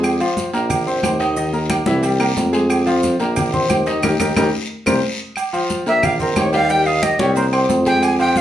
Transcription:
Already playing: F2 G#3 G#4 G#5
0.03 high conga, low agogo, long guiro, claves, maracas
0.20 F3 F4 F5, high conga, low agogo, maracas
0.37 high conga, short guiro, maracas
0.53 A#1 A#3 A#4 A#5, low agogo, short guiro, maracas
0.70 high conga, low conga, low agogo, long guiro, claves, maracas
0.87 C4 C5 C6, high conga, maracas
1.03 D#2, high conga, low timbale, low agogo, short guiro, claves, maracas
1.20 D#3 D#4 D#5, high conga, low agogo, short guiro, maracas
1.36 D#3 D#4 D#5, high conga, long guiro, maracas
1.53 A#3 A#4 A#5, high conga, maracas
1.70 high conga, low agogo, short guiro, claves, maracas
1.86 C2 E3 E4 E5, high conga, short guiro, maracas
2.03 G3 G4 G5, high conga, low agogo, long guiro, maracas
2.20 A#3 A#4 A#5, high conga, low agogo, claves, maracas
2.37 F2, high conga, low timbale, short guiro, maracas
2.53 G#3 G#4 G#5, low agogo, short guiro, maracas
2.70 high conga, low agogo, long guiro, claves, maracas
2.86 F3 F4 F5, high conga, low agogo, maracas
3.03 high conga, short guiro, maracas
3.20 A#1 A#3 A#4 A#5, low agogo, short guiro, maracas
3.36 high conga, low conga, low agogo, long guiro, claves, maracas
3.53 C4 C5 C6, high conga, low conga, maracas
3.69 D#2, high conga, low agogo, short guiro, claves, maracas
3.86 D#3 D#4 D#5, high conga, low agogo, short guiro, maracas
4.03 D#2 D#4 G4 A#4, high conga, high timbale, long guiro, claves, maracas
4.20 D#2 D#4 G4 A#4, high conga, high timbale, long guiro, claves, maracas
4.36 D#2 D#4 G4 A#4, high conga, high timbale, long guiro, claves, maracas
4.86 C2 G4 A#4 C5, high conga, high timbale, long guiro, claves, maracas
5.36 high conga, low agogo, long guiro, claves, maracas
5.53 F3 F4 F5, high conga, low agogo, maracas
5.69 high conga, short guiro, maracas
5.86 A#1 A#3 A#4 E5 A#5, low agogo, short guiro, maracas
6.03 F5, high conga, low conga, low agogo, long guiro, claves, maracas
6.20 C4 A#4 C5 C6, high conga, low conga, maracas
6.36 D#2 C#5, high conga, low timbale, low agogo, short guiro, claves, maracas
6.53 G3 G4 F5 G5, high conga, low agogo, short guiro, maracas
6.69 G3 G4 G5, high conga, long guiro, maracas
6.86 D#4 D#5 F5 D#6, high conga, maracas
7.03 D#5, high conga, low agogo, short guiro, claves, maracas
7.19 C2 G3 G4 C#5 G5, high conga, short guiro, maracas
7.35 A#3 A#4 C5 A#5, high conga, low agogo, long guiro, maracas
7.53 C4 C5 C6, high conga, low agogo, claves, maracas
7.68 F2, high conga, low timbale, short guiro, maracas
7.85 G#3 G#4 G5 G#5, high conga, low agogo, short guiro, maracas
8.02 G#5, high conga, low agogo, long guiro, claves, maracas
8.19 F3 F4 F5 G5, high conga, low agogo, maracas
8.36 high conga, short guiro, maracas

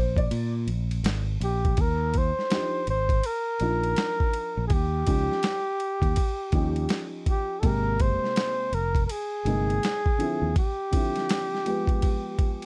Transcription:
Already playing: A#1 C5
0.17 D5, kick, ride
0.31 A#2, ride
0.67 A#1, ride
0.91 ride
1.03 G#1, snare, hi-hat pedal, ride
1.40 A#1 G4, ride
1.65 kick, ride
1.77 D#2 A#4, kick, ride
2.14 kick, ride
2.18 C5
2.39 snare
2.50 F3 D4 D#4 G4, snare, hi-hat pedal, ride
2.87 G#1 C5, ride
3.09 kick, ride
3.23 A#4, ride
3.60 A#1 F3 D4 D#4 F4, ride
3.83 ride
3.96 snare, hi-hat pedal, ride
4.20 kick
4.33 ride
4.57 A#1
4.67 D#2 G#4, kick, ride
4.73 G4
5.06 C#2 F3 C#4 D#4 G4, kick, ride
5.31 snare
5.43 snare, hi-hat pedal, ride
5.80 ride
6.02 D#2, kick, ride
6.16 kick, ride
6.52 D#2 F3 C#4 D#4 G4, kick, ride
6.76 ride
6.89 snare, hi-hat pedal, ride
7.26 G4, kick, ride
7.60 G#1 C3 G#3 A#3 A4, kick, ride
7.64 G4 A#4
8.00 C5, kick, ride
8.24 snare
8.36 snare, hi-hat pedal, ride
8.72 F1 A#4, ride
8.95 kick, ride
9.06 A#4, ride
9.11 G#4
9.45 G1 C3 G#3 A#3 D#4, ride
9.70 ride
9.83 snare, hi-hat pedal, ride
10.06 kick
10.18 D3 F3 C4 E4, ride
10.42 D#2
10.56 G4, kick, ride
10.91 D3 F3 C4 E4, kick, ride
11.16 snare, ride
11.29 snare, hi-hat pedal, ride
11.54 snare
11.65 F3 G#3 B3 G4, ride
11.87 kick, ride
12.02 kick, ride
12.39 kick, ride

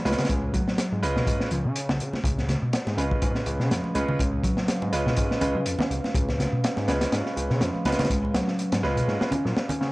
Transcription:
0.05 C#2 G#3 C#4 F4 B4, snare, closed hi-hat, high conga
0.12 snare, closed hi-hat
0.18 C#3, snare, closed hi-hat
0.24 snare, closed hi-hat
0.29 C#2 G#3, kick, closed hi-hat
0.54 F#3, kick, closed hi-hat, high conga
0.68 snare
0.78 snare, closed hi-hat
0.92 G#2
1.02 C#2 G#3 C#4 F4 B4, closed hi-hat
1.16 B2, snare
1.27 G#2, kick, closed hi-hat
1.40 snare
1.51 C#2 F3, closed hi-hat
1.65 B2 C#3
1.76 closed hi-hat
1.89 B1 C#3, snare
2.00 C#3, closed hi-hat
2.13 snare, high conga
2.24 C#2 C#4 B4 F5, kick, closed hi-hat
2.38 snare, muted conga
2.49 C#3, snare, closed hi-hat, high conga
2.62 B2
2.73 snare, closed hi-hat
2.87 G#2, snare, muted conga
2.97 C#2 G#3 C#4 F4 B4, closed hi-hat
3.11 kick
3.22 G#2, kick, closed hi-hat
3.35 snare
3.46 C#2, closed hi-hat
3.60 B2 C#3, snare
3.71 F2 F3, snare, closed hi-hat
3.84 high conga
3.95 C#2 G#3 C#4 F4 B4, closed hi-hat, high conga
4.08 C#3, low conga
4.19 C#2 G#3, kick, closed hi-hat
4.44 F#3, kick, closed hi-hat
4.57 snare
4.68 snare, closed hi-hat
4.82 G#2, muted conga
4.93 C#2 G#3 C#4 F4 B4, closed hi-hat
5.06 B2, snare
5.17 G#2, kick, closed hi-hat
5.31 snare
5.41 C#2 G#3 C#4 F4 B4, closed hi-hat, low conga
5.55 C#3 F#3
5.66 F2, closed hi-hat
5.79 C#4, snare, low conga
5.90 C#2, closed hi-hat
6.04 snare, high conga
6.14 C#2, kick, closed hi-hat
6.29 snare, muted conga
6.39 C#3, snare, closed hi-hat, high conga
6.53 B2
6.64 snare, closed hi-hat
6.77 G#2, snare, muted conga
6.88 C#2 G#3 C#4 F4 B4, snare, closed hi-hat
7.01 snare, closed hi-hat
7.12 G#2, snare, closed hi-hat
7.26 snare
7.36 C#2, closed hi-hat
7.50 B2 C#3, snare
7.61 F2 F3, snare, closed hi-hat
7.74 high conga
7.85 C#2 G#3 C#4 F4 B4, snare, closed hi-hat, high conga
7.92 snare, closed hi-hat
7.99 C#3, snare, closed hi-hat, low conga
8.04 snare, closed hi-hat
8.10 C#2 G#3, kick, closed hi-hat
8.25 muted conga
8.34 F#3, snare, closed hi-hat, high conga
8.48 snare
8.59 closed hi-hat
8.72 G#2, snare, closed hi-hat, muted conga
8.83 C#2 G#3 C#4 F4 B4, snare
8.96 B2, closed hi-hat
9.08 G#2, snare
9.21 snare
9.31 C#4, closed hi-hat, low conga
9.45 A#2 F#3, snare
9.57 snare
9.69 C#4, closed hi-hat, low conga
9.81 C#3, snare

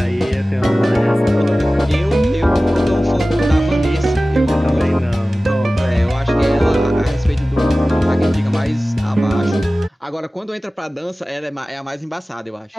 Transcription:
0.00 F#2
0.18 F#2, snare, ride
0.31 G2, kick, ride
0.62 A2 G3 C#4 E4 F#4 A#4 E5, kick, hi-hat pedal, ride
0.83 D5, snare, ride
0.94 A#2 G#3 D4 F4 A#4 C#5, kick, ride
1.27 G#2, kick, hi-hat pedal, ride
1.47 ride
1.59 C#2, kick, ride
1.79 snare
1.91 D2 D5, kick, hi-hat pedal, ride
2.11 B4, snare, ride
2.23 G1, kick, ride
2.42 G#3 B3 D4 F4 G4, kick
2.55 F1, kick, hi-hat pedal, ride
2.66 snare
2.74 G#3 B3 D4 F4 G4, snare, ride
2.86 G1, kick, ride
3.18 G#1 F4 F5, snare, hi-hat pedal
3.30 snare
3.39 D4 D5, snare
3.51 C2 D#4 D#5, kick, crash
3.71 D4 D5
3.83 C#2 F4 F5, kick, hi-hat pedal, ride
3.94 snare
4.04 F#4 F#5, snare, ride
4.15 D2 G4 G5, kick, ride
4.36 C4 C5
4.47 D#2 A#3 C4 D4 D#4 G4, kick, hi-hat pedal, ride
4.68 ride
4.79 F2 A3 C4 D#4 F4 G#4, kick, ride
5.12 G2, kick, hi-hat pedal, ride
5.33 ride
5.44 G#2 C5, kick, ride
5.65 D5
5.77 F2 D#5, kick, hi-hat pedal, ride
5.95 E5, kick, ride
6.08 A#1 F5, kick, ride
6.27 A#3 C#4 D4 F4 G#4 D#5
6.41 G#1 C#5, kick, snare, hi-hat pedal, ride
6.60 G#3 B3 D4 F4 G4 A#4, kick, ride
6.73 G1 B4, kick, ride
7.05 B1, kick, snare, hi-hat pedal, ride
7.25 kick, ride
7.37 C2, kick, ride
7.56 A#3 C4 D4 D#4 G4, snare
7.69 D#2, kick, hi-hat pedal, ride
7.89 A3 C4 D#4 F4 G#4, ride
8.01 F2, kick, ride
8.22 snare
8.33 G#2, kick, hi-hat pedal, ride
8.53 snare, ride
8.65 A#2, kick, ride
8.97 G#2, kick, hi-hat pedal, ride
9.17 G#3 C#4 D4
9.30 G2 F4, kick, ride
9.42 snare
9.52 G4, snare
9.62 F2 G#4, kick, hi-hat pedal, ride
9.82 A4, ride

